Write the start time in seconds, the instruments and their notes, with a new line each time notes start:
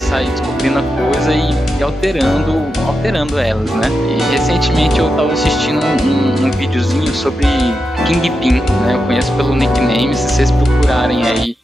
Already playing: trombone section D3 G3 B3 F#4
0.07 upright bass E2, kick
0.25 upright bass D2, snare
0.42 upright bass B1, trombone section G3 B3 D4 E4, snare
0.59 upright bass C2, kick, hi-hat pedal, ride
0.97 trombone section F#3 G3 B3 D4, trumpet section E4 D5 F#5 G5
1.13 upright bass B1, kick, ride
1.50 trombone section D3 F#3 G3 B3, snare
1.67 upright bass G1, kick, hi-hat pedal, ride
2.03 ride
2.21 upright bass F#1, grand piano E3 G3 A#3 C#4 F#4, trumpet section E4 G4 A#4 F#5, kick, ride
2.74 upright bass E1, grand piano E3 G3 A#3 C#4 F#4, kick, hi-hat pedal, ride
3.29 upright bass F#1, kick, ride
3.66 trombone section E3 A#3 C#4 G4, snare
3.83 upright bass A#1, trombone section G3 C#4 E4 A#4, kick, hi-hat pedal, ride
4.19 trombone section F#3 B3 D4 A4, trumpet section D4 A4 B4 F#5, snare, ride
4.37 upright bass B1, kick, ride
4.74 trombone section D3 A3 B3 G4, snare
4.91 upright bass D2, grand piano F#3 A3 B3 D4 F#4, kick, hi-hat pedal, ride
5.28 trombone section D3 A3 B3 F#4, trumpet section D4 A4 B4 F#5
5.45 upright bass A2, kick, ride
5.81 trombone section F#3 A3 C4 E4, trumpet section D4 A4 B4 E5, ride
5.98 upright bass G2, trombone section D3 A3 B3 F#4, kick, hi-hat pedal, ride
6.35 snare
6.52 upright bass F#2, trombone section E3 F#3 A3 B3, kick, ride
6.89 snare
7.06 upright bass E2, kick, snare, hi-hat pedal, ride
7.42 trumpet section E4 B4 C5 F#5, kick, ride
7.60 upright bass D2, kick, ride
7.97 grand piano E3 A3 B3 C4 F#4, trombone section F#3 A3 C4 D4, trumpet section E4 B4 C5 A5
8.13 upright bass A2, trombone section F#3 A3 C4 E4, kick, hi-hat pedal, ride
8.50 trombone section D3 G3 B3 F#4, kick, ride
8.67 upright bass G2, grand piano G3 A3 B3 D4 F#4, kick, ride
9.04 trombone section F#3 B3 D4 A4
9.21 upright bass B1, trombone section D3 F#3 B3 G4, kick, hi-hat pedal, ride
9.58 trombone section D3 G3 B3 F#4, grand piano G3 A3 B3 D4 A4, snare
9.75 upright bass C2, kick, ride
10.10 trombone section F#3 G3 B3 D4, snare
10.29 upright bass B1, kick, hi-hat pedal, ride
10.65 trombone section D3 G3 B3 F#4, ride
10.82 upright bass D2, trombone section F3 A3 C4 D4, kick, ride
11.19 trombone section F3 A3 C4 E4, trumpet section E4 C5 D5 F5
11.36 upright bass C2, kick, hi-hat pedal, ride